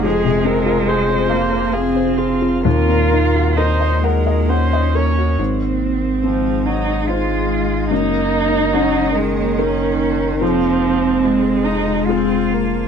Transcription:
<<
  \new Staff \with { instrumentName = "Felt piano" } { \time 3/4 \key ees \dorian \tempo 4 = 71 f,16 c16 c'16 f'16 aes'16 c''16 f''16 c''16 f''16 c''16 aes'16 f'16 | ees,16 bes,16 ees'16 ges'16 bes'16 ees''16 ges''16 ees''16 ges''16 ees''16 bes'16 ges'16 | aes,4 c'4 <ees' c''>4 | ges,4 des'4 <ees' bes'>4 |
f,4 aes4 <f' aes'>4 | }
  \new Staff \with { instrumentName = "Ambient pad" } { \time 3/4 \key ees \dorian << { <c' f''>2. | <bes ees''>2. | <aes ees''>2. | <bes des''>2. |
<aes c''>2. | } \\ { f'2. | ges2. | ees'2.~ | ees'2. |
f''2. | } >> }
  \new Staff \with { instrumentName = "Viola" } { \time 3/4 \key ees \dorian aes'8 bes'8 c''4 aes'8 f'8 | bes'4 c''8 bes'8 c''8 des''8 | r4 f8 ges8 aes4 | bes4 ges8 ees4. |
f4 aes4 c'8 bes8 | }
  \new Staff \with { instrumentName = "Cello" } { \time 3/4 \key ees \dorian aes4. bes8 c'4 | f'4 ees'8 aes8 des'4 | c'4. ees'8 f'4 | ees'4. aes8 des'4 |
c'4. ees'8 f'4 | }
  \new Staff \with { instrumentName = "Sub bass" } { \clef bass \time 3/4 \key ees \dorian f,,2. | ees,2. | aes,,2. | ges,,2. |
f,,2. | }
>>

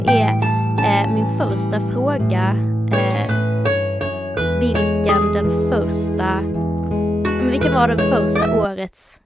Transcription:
<<
  \new Staff \with { instrumentName = "Resonator guitar played with a steel bar" } { \time 12/8 \key e \dorian \tempo 4. = 56 g''8 a''8 a''4 r2 cis''8 b'8 cis''8 cis''8 | b'8 cis''8 gis'2 r4 fis'8 b'8 cis''8 e''8 | }
  \new Staff \with { instrumentName = "Steel-string acoustic guitar" } { \clef bass \time 12/8 \key e \dorian << { g8 g8 cis'4 g4. r8 b16 cis'4.~ cis'16 | r8 gis8 d'4 gis4. gis8 d'4 gis4 | } \\ { a,4. e4. a,4. a,8 g,8 fis,8 | e,4. e4. e,4. e4. | } >> }
>>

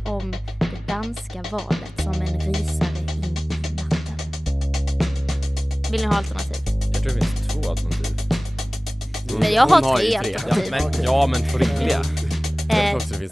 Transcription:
<<
  \new Staff \with { instrumentName = "Fingered electric bass" } { \clef bass \time 4/4 \key dis \phrygian \tempo 4 = 109 gis,,2.~ gis,,8 dis,8~ | dis,1 | cis,1 | gis,,1~ |
gis,,2.~ gis,,8 dis,8~ | dis,1 | }
  \new DrumStaff \with { instrumentName = "Drums" } \drummode { \time 4/4 hh16 hh16 hh16 hh16 <hh sn>16 hh16 <hh sn>16 hh16 hh16 hh16 hh16 hh16 <hh sn>16 hh16 hh16 hh16 | hh16 hh16 hh16 hh16 <hh sn>16 hh16 hh16 hh16 hh16 <hh sn>16 hh16 hh16 <hh sn>16 hh16 hh16 hh16 | hh16 hh16 hh16 hh16 <hh sn>16 hh16 <hh sn>16 hh16 hh16 hh16 hh16 hh16 <hh sn>16 hh16 hh16 hh16 | hh16 hh16 hh16 hh16 <hh sn>16 hh16 hh16 hh16 hh16 <hh sn>16 hh16 hh16 <hh sn>16 hh16 hh16 hh16 |
hh16 hh16 hh16 hh16 <hh sn>16 hh16 <hh sn>16 hh16 hh16 hh16 hh16 hh16 <hh sn>16 hh16 hh16 hh16 | hh16 hh16 hh16 hh16 <hh sn>16 hh16 hh16 hh16 hh16 <hh sn>16 hh16 hh16 <hh sn>16 hh16 hh16 hh16 | }
>>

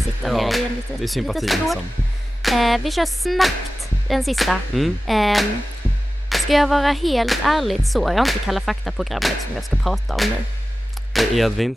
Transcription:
<<
  \new Staff \with { instrumentName = "Analog synth bass" } { \clef bass \time 4/4 \key g \phrygian \tempo 4 = 124 r1 | f,,1 | g,,1 | g,,1 |
g,,1 | g,,1 | }
  \new DrumStaff \with { instrumentName = "Drums" } \drummode { \time 4/4 r4 hc4 r4 hc4 | r4 hc4 r4 hc4 | r4 hc4 r4 hc4 | r4 hc4 r4 hc4 |
r4 hc4 r4 hc4 | r4 hc4 r4 hc4 | }
>>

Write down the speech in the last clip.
sitta Ja, nere i en litet, Det är litet sympatin förråd. som... Eh, vi kör snabbt den sista. mm. Ehm, ska jag vara helt ärligt så är jag inte Kalla fakta-programmet som jag ska prata om nu. Eh, Edvin